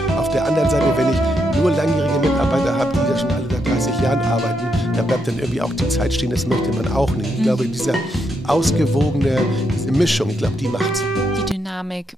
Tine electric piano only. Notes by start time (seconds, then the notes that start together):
Already playing: G3 D4 B4 F#5
0.79 G3 D4 F#4 D5
2.22 B2 A#3 C#4 C#5
2.30 D#4
2.94 A#2 A3 D4 C5
3.66 A#2 A3 D4 C5
5.80 C3 G3 D4 B4
5.87 E4
6.51 C3 G3 E4 F#4
8.65 A2 G3 C4 A4
8.74 B4
9.36 A2 G3 C4 F#4
9.45 G4
11.15 G3 D4 B4 F#5